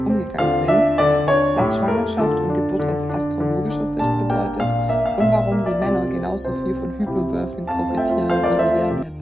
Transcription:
Already playing: G4 A4
0.10 C4
0.38 D3 C4 F4 F5
0.68 D4 E5
0.98 D3 D5
1.28 D4 C#5
1.59 A2 E4 G4
1.88 A3 A#4
2.18 D3 D4 F4 A4
2.49 D4
2.79 D3
3.09 D4
3.40 D3
3.70 D4
3.99 A#2 D4 G4 A5
4.30 A#3 G5
4.60 A#2 F5
4.89 A#3 E5
5.06 F5
5.20 A#2 E5
5.52 A#3
5.66 D5
5.82 C3 F4 G4 D5
6.15 C4
6.45 C3 C5
6.76 C4
7.06 C3 E4 G4
7.39 C4
7.67 F2 F5 A5
7.89 A3 C4 F4
7.97 E5 G5
8.09 A3 C4 F4
8.30 A3 C4 F4 C5 F5
8.43 A#4 D5
8.50 A3 C4 F4
8.59 C5 E5
8.71 A3 C4 F4
8.90 C3

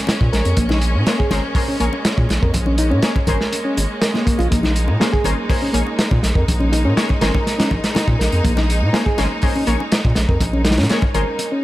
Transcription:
Already playing: G#3 A#3 C#4
0.07 snare, closed hi-hat, high bongo
0.21 A#2, kick
0.33 A#1 A#4, snare, closed hi-hat
0.45 F2, closed hi-hat, high bongo
0.57 A#1 A#3, kick, closed hi-hat
0.69 D#4, snare, high bongo, high conga
0.81 closed hi-hat
0.95 A#2
1.06 A#3 C#4 G#4 A#4 C5, snare, closed hi-hat, high bongo
1.19 G#4, kick
1.31 G#1 C#4 G#4 A#4 C5, snare, closed hi-hat, high bongo, high conga
1.55 C#4 G#4 A#4 C5, kick, open hi-hat
1.68 C#4, high bongo
1.80 A#1 A#3 C#4 G#4 A#4 C#5, closed hi-hat
1.93 high bongo
2.05 snare, closed hi-hat
2.18 A#2, kick
2.29 A#1, snare, closed hi-hat, high bongo
2.42 F2 A#4, kick
2.54 A#1, kick, closed hi-hat, high bongo
2.66 C#4, high conga
2.78 D#4, closed hi-hat
2.91 A#2 C#4, high bongo
3.02 A#3 C#4 G#4 A#4 C#5, snare, closed hi-hat
3.16 kick, high bongo
3.27 G#1 C#4 G#4 A#4 C5, kick, closed hi-hat, high conga
3.41 snare
3.53 closed hi-hat, high bongo
3.65 C#4
3.77 G#1, closed hi-hat, high bongo
4.01 A#4, snare, closed hi-hat
4.14 A#3, snare, high bongo
4.26 A#3, kick, closed hi-hat
4.38 A#1 F4, closed hi-hat, high bongo
4.51 A#1 A#3 D#4, kick, closed hi-hat
4.63 D#4, snare, high bongo, high conga
4.76 closed hi-hat
4.88 A#2, high bongo
5.00 A#3 C#4 G#4 A#4 C5, snare, closed hi-hat
5.13 G#4, kick
5.24 G#1 C#4 G#4 A#4 C5, closed hi-hat, high bongo, high conga
5.49 C#4 G#4 A#4 C5, kick, open hi-hat, high bongo
5.62 C#4
5.73 A#1 A#3 C#4 G#4 A#4 C#5, closed hi-hat
5.87 high bongo
5.99 snare, closed hi-hat
6.11 A#2, kick, high bongo
6.23 A#1, snare, closed hi-hat
6.35 F2 A#4, kick
6.48 A#1, kick, closed hi-hat, high bongo
6.60 C#4, high conga
6.72 D#4, closed hi-hat, high bongo
6.85 A#2 C#4
6.96 A#3 C#4 G#4 A#4 C#5, snare, closed hi-hat
7.09 kick, high bongo
7.21 G#1 C#4 G#4 A#4 C5, snare, closed hi-hat, high conga
7.35 kick, high bongo
7.47 snare, closed hi-hat
7.58 C#4, snare, closed hi-hat
7.71 A#1, kick, high bongo
7.84 snare, closed hi-hat
7.95 snare, closed hi-hat, high bongo
8.08 A#2, kick
8.19 A#1 A#4, snare, closed hi-hat
8.32 F2, closed hi-hat, high bongo
8.44 A#1 A#3, kick, closed hi-hat
8.57 D#4, snare, high bongo, high conga
8.70 closed hi-hat
8.82 A#2
8.93 A#3 C#4 G#4 A#4 C5, snare, closed hi-hat, high bongo
9.06 G#4, kick
9.18 G#1 C#4 G#4 A#4 C5, snare, closed hi-hat, high bongo, high conga
9.42 C#4 G#4 A#4 C5, kick, open hi-hat
9.55 C#4, high bongo
9.67 A#1 A#3 C#4 G#4 A#4 C#5, closed hi-hat
9.80 high bongo
9.92 snare, closed hi-hat
10.05 A#2, kick
10.15 A#1, snare, closed hi-hat, high bongo
10.29 F2 A#4, kick
10.40 A#1, kick, closed hi-hat, high bongo
10.53 C#4, high conga
10.65 D#4, snare, closed hi-hat
10.71 snare, closed hi-hat
10.77 A#2 C#4, snare, closed hi-hat, high bongo
10.83 snare, closed hi-hat
10.89 A#3 C#4 G#4 A#4 C#5, snare, closed hi-hat
11.02 kick, high bongo
11.14 G#1 C#4 G#4 A#4 C5, closed hi-hat, high conga
11.39 closed hi-hat, high bongo
11.52 C#4

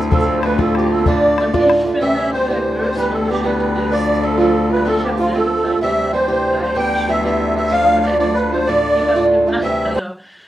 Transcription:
Already playing: D2 A3 E4
0.00 C4
0.09 A2 F3 A3 C4 F4 A4, bodhran
0.28 bodhran
0.39 C5
0.43 F3 A3 C4 F4 B4, bodhran
0.58 A2 F3 A3 C4 F4 A4, bodhran
0.75 G4, bodhran
0.90 A3 C4 F4 A4
1.06 D2 A2 D3 A3 D4 F4 D5, bodhran
1.23 bodhran
1.38 D3 A3 D4 F4, bodhran
1.53 D2 A2 D3 A3 D4 F4, bodhran
1.70 bodhran
1.84 D3 A3 D4 F4
2.01 D2 C3 E3 G3 C4 G4 E5
2.33 E3 G3 C4 G4 C5
2.48 C3 E3 G3 C4 G4 C5
2.79 G3 C4 G4 C5
2.96 E3 G3 B3 G4 B4
3.13 A4
3.28 E3 G3 B3 G4
3.43 E3 G3 B3 G4 B4
3.75 G3 B3 G4
3.91 F3 A3 D4 F4 D5
4.22 F3 A3 D4 F4 A4
4.37 F3 A3 D4 F4 A4
4.69 A3 D4 F4 B4
4.85 F3 A3 C4 F4 A4
5.03 G4
5.17 F3 A3 C4 F4
5.34 F3 A3 C4 F4 A4
5.64 A3 C4 F4
5.81 D2 C3 E3 G3 C4 G4 E5
6.12 E3 G3 C4 G4 C5
6.28 C3 E3 G3 C4 G4 C5
6.60 G3 C4 G4 C5
6.75 E3 G3 B3 G4 G5
7.08 E3 G3 B3 G4 E5
7.23 E3 G3 B3 G4 E5
7.56 G3 B3 G4 E5
7.71 F3 A3 D4 F4 F5
8.03 F3 A3 D4 F4 D5
8.19 F3 A3 D4 F4 D5
8.34 B4
8.51 A3 D4 F4 C5
8.66 D2 A2 D3 A3 D4 F4 D5
8.99 D3 A3 D4 F4
9.15 D2 A2 D3 A3 D4 F4
9.46 D3 A3 D4 F4
9.62 D2 C3 E3 G3 C4 G4 E5
9.94 E3 G3 C5

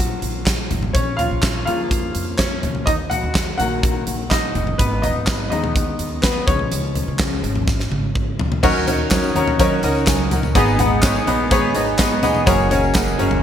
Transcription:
Already playing: A#1 D#3 F3 F#3 A#3 F4 F#4
0.22 A#1, closed hi-hat
0.46 kick, snare, clap, closed hi-hat
0.71 G#1, closed hi-hat, floor tom
0.83 floor tom
0.93 A#1 C#4 C#5, kick, closed hi-hat
1.17 F4 F5, closed hi-hat, floor tom
1.31 A#1
1.43 kick, snare, clap, closed hi-hat
1.65 F2 C#3 F3 A#3 F4 F5, closed hi-hat
1.91 kick, closed hi-hat
2.15 F2, closed hi-hat
2.37 C#4 C#5, kick, snare, clap, closed hi-hat
2.63 C#2, closed hi-hat, floor tom
2.75 floor tom
2.86 D#2 D#4 D#5, kick, closed hi-hat
3.10 F#4 F#5, closed hi-hat, floor tom
3.23 D#2
3.35 kick, snare, clap, closed hi-hat
3.58 A#1 D#3 F#3 A#3 F#4 F#5, closed hi-hat
3.83 kick, closed hi-hat
4.07 A#1, closed hi-hat
4.30 D#4 D#5, kick, snare, clap, closed hi-hat
4.55 F#1, closed hi-hat, floor tom
4.67 floor tom
4.78 G#1 B3 B4, kick, closed hi-hat
5.02 D#4 D#5, closed hi-hat, floor tom
5.16 G#1
5.27 kick, snare, clap, closed hi-hat
5.50 D#2 D#3 G#3 B3 D#4 D#5, closed hi-hat
5.64 floor tom
5.76 kick, closed hi-hat
5.99 D#2, closed hi-hat
6.22 B3 B4, kick, snare, clap, closed hi-hat
6.47 C#2 F3 G#3 C#4 C#5, kick, closed hi-hat, floor tom
6.59 floor tom
6.72 C#2, closed hi-hat
6.95 closed hi-hat, floor tom
7.08 C#2
7.19 F3 G#3 C#4, kick, snare, clap, closed hi-hat
7.43 G#1, closed hi-hat
7.55 floor tom
7.67 kick, snare
7.79 snare
7.92 G#1, high tom
8.15 kick
8.39 C#2, floor tom
8.52 floor tom
8.63 D#2 D#3 F#3 C#4 D#4 F#4 A#4 C#5, kick, crash, tambourine
8.76 tambourine
8.87 C#4 D#4 F#4 A#4 C#5, closed hi-hat, floor tom, tambourine
9.11 F#3 C#4 D#4 F#4 A#4 C#5, kick, snare, clap, closed hi-hat, tambourine
9.24 tambourine
9.35 D#2 C#4 D#4 F#4 A#4 C#5, closed hi-hat
9.48 floor tom
9.59 D#3 F#3 C#4 D#4 F#4 A#4 C#5, kick, closed hi-hat, tambourine
9.83 C#2 C#4 D#4 F#4 A#4 D#5, closed hi-hat, tambourine
9.95 tambourine
10.07 F#3 C#4 D#4 A#4 G#5, kick, snare, clap, closed hi-hat, tambourine
10.31 C#4 D#4 A#4 F#5, closed hi-hat, floor tom, tambourine
10.43 floor tom, tambourine
10.55 G#1 G#2 D#3 G#3 B3 D#4 G#4 B4 D#5, kick, closed hi-hat, tambourine
10.68 tambourine
10.79 G#3 B3 D#4 G#4 B4 F#5, closed hi-hat, floor tom, tambourine
11.03 B3 D#4 G#4 B4 C#5, kick, snare, clap, closed hi-hat, tambourine
11.16 tambourine
11.27 A#1 G#3 B3 D#4 G#4 B4 D#5, closed hi-hat
11.51 G#2 D#3 G#3 B3 D#4 G#4 B4 C#5, kick, closed hi-hat, tambourine
11.74 G#1 G#3 B3 D#4 G#4 B4 D#5, closed hi-hat, tambourine
11.99 G#3 B3 D#4 G#4 B4 D#5, kick, snare, clap, closed hi-hat, tambourine
12.23 G#3 B3 D#4 G#4 B4 D#5, closed hi-hat, floor tom, tambourine
12.35 floor tom, tambourine
12.46 F#1 F#3 A#3 C#4 F#4 G#4 A#4 C#5, kick, closed hi-hat, tambourine
12.60 tambourine
12.70 C#4 F#4 G#4 A#4 C#5, closed hi-hat, floor tom, tambourine
12.83 tambourine
12.94 A#3 C#4 F#4 G#4 A#4 D#5, kick, snare, clap, closed hi-hat, tambourine
13.08 tambourine
13.18 F#1 C#4 F#4 G#4 A#4 C#5, closed hi-hat
13.31 floor tom

